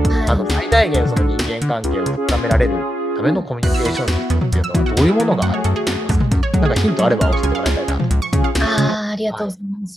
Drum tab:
CC |----------------|----------------|x---------------|----------------|
HH |x-x-x-x-x-x-x-x-|x-x-x-x---------|x-x-x-x-x-x-x-x-|x-x-x-x-x-x-x-x-|
SD |----o-------o---|----o-----------|----o-------o---|----o-------o---|
T2 |---------o------|----------------|-------o--------|-------o--------|
BD |o---------o-----|------o---------|o---------o-----|------o-o-o-----|

CC |----------------|
HH |x-x-x-x-x-x-x-x-|
SD |----o-------o---|
T2 |-------o--------|
BD |o---------o-----|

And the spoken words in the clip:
あのはい。最大限その人間関係を深められるためのうんコミュニケーション術っていうのはどういうものがあると思いますかねなんかヒントあれば教えてもらいたいなと。ああ、ありがとうはいございます。